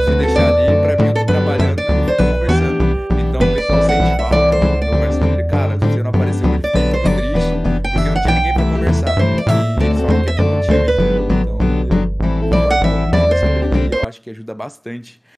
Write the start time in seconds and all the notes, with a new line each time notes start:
Already playing: B4
0.07 D2 D3 A3 C4 F#4 A4
0.23 F#4 A4
0.28 C4
0.36 E2 D3 A3 C4 F#4 A4 D5
0.67 F#2 D3 A3 C4 F#4 A4
0.98 A2 D3 A3 C4 F#4 A4
1.15 A4
1.28 G2 D3 F#3 B3 D4 G4 B4
1.46 B3 D4 G4
1.58 F#2 D3 F#3 B3 D4 G4 E5
1.78 D5
1.89 D2 D3 F#3 B3 D4 G4
2.07 D2 C5
2.18 B1 D3 F#3 B3 D4 G4 B4
2.48 E2 E3 B3 D4 G4
2.67 E2 B3 D4 G4
2.80 C2 E3 B3 D4 G4
3.10 B1 E3 B3 D4 G4
3.39 G1 E3 B3 D4 G4 B4
3.57 G1 D5
3.69 A1 E3 G3 C4
3.73 E4 A4
3.88 C4 E4 A4 F#5
3.99 B1 E3 G3 C4 E4 A4
4.19 E5
4.31 C2 E3 G3 C4 E4 A4 D5
4.52 C5
4.61 C#2 E3 G3 C4 E4 A4
4.82 D5
4.92 D2 D3 G3 C4 D4 G4
5.10 C4 D4 G4
5.21 E2 D3 G3 C4 D4 G4
5.53 G2 D3 G3 C4 D4 G4
5.82 A2 D3 G3 C4 D4 G4
6.13 G2 D3 F#3 B3 D4 G4
6.31 B3 D4 G4
6.43 D2 D3 F#3 B3 D4 G4
6.64 D5
6.73 B1 D3 F#3 B3 D4 G4 B4
6.94 C5
7.04 G1 D3 F#3 B3 D4 G4 D5
7.34 E1 E3 B3 D4 G4 B4
7.52 B3 D4 G4
7.64 F#1 E3 B3 D4 G4
7.84 G5
7.95 G1 E3 B3 D4 G4 E5
8.16 F#5
8.25 B1 E3 B3 D4 G4 G5
8.56 C2 C3 E3 A3 E4 G4 E5
8.75 A3 E4 G4
8.86 E2 C3 E3 A3 E4 G4
9.07 E5
9.17 G2 C3 E3 A3 E4 G4 C5
9.35 G2 D5
9.46 A2 C3 E3 A3 E4 G4 E5
9.77 D2 D3 A3 C4 F#4 A4 D5
9.96 C4 F#4 A4
10.08 E2 D3 A3 C4 F#4 A4 C5
10.28 E5
10.38 F#2 D3 A3 C4 F#4 A4 D5
10.68 D2 D3 A3 C4 F#4 A4 C5
10.88 B4
10.98 G1 D3 F#3 B3 D4 G4
11.17 B3 D4 G4
11.29 A1 D3 F#3 B3 D4 G4
11.59 B1 D3 F#3 B3 D4 G4
11.90 G1 D3 F#3 B3 D4 G4
12.20 A1 E3 G3 C4 E4
12.24 A4
12.42 C4 E4 A4
12.51 B1 E3 G3 C4 E4 A4 D5
12.71 F#5
12.81 A1 E3 G3 C4 E4 A4 E5
13.12 E2 E3 G3 C4 E4 A4 D5
13.31 C5
13.42 D2 D3 G3 C4 D4 G4
13.62 C4 D4 G4
13.72 C2 D3 G3 C4 D4 G4
13.90 C2 C5